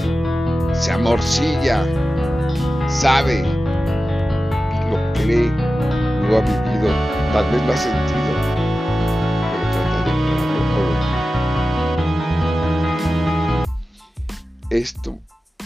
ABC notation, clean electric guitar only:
X:1
M:4/4
L:1/16
Q:1/4=141
K:E
V:1 name="Clean electric guitar"
E,2 E2 B,2 E2 B,2 G2 B,2 E2 | E,2 C2 B,2 B, C B,2 G2 B,2 C2 | E,2 C2 A,2 C2 A,2 A2 A,2 C2 | D,2 D2 B,2 C D B,2 F2 B,2 D2 |
A,2 C2 A,2 C2 F2 C2 F2 A,2 | E,2 C2 A,2 C2 E F C2 F2 D,2 | D,2 C2 B,2 B, C F2 C2 F2 B,2 | D,2 D2 B,2 D2 G2 D2 G2 B,2 |]